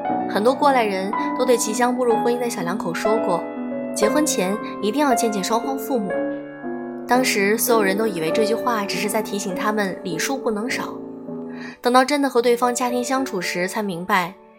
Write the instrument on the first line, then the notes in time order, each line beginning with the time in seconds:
upright piano
Already playing: F#1 C#2 C#4 E4 G#5 A5
0.05 F#5
0.09 B1
0.62 F#2
1.13 D4 B5
1.66 B3
2.10 E2 G#5
2.60 B2
3.05 D4 E5
3.57 B3
4.03 F2 C5
4.60 C3
5.10 C4 F5
5.64 A3
6.10 C#5
6.14 D2
6.63 B3 F4
7.15 E2
7.67 D4 E4 B4
8.27 A1 D5
8.92 E2
9.50 C#4 C#5
10.12 A3
10.69 A1
11.28 E2